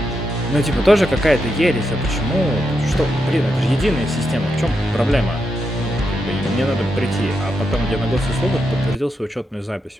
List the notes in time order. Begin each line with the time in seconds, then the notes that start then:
Already playing: A#1 A#2
0.10 snare
0.30 open hi-hat
0.72 G1 G2, kick
1.17 C1 C2, kick, crash
2.04 D1 D2, kick, open hi-hat
2.92 C1 C2, kick, snare, open hi-hat
3.61 snare
3.80 D#1 D#2, kick, open hi-hat
4.67 G#1 G#2, kick, open hi-hat
5.11 A#1 A#2, kick
5.56 open hi-hat
5.99 G1 G2, kick
6.43 snare, open hi-hat
7.11 snare
7.31 open hi-hat
7.73 A#1 A#2, kick
8.17 C1 C2, kick, open hi-hat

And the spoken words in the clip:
Ну, типа, тоже какая-то ересь, а почему? Что, блин, это же единая система, в чем проблема? Ну, как бы, мне надо прийти, а потом я на госуслугах подтвердил свою учетную запись,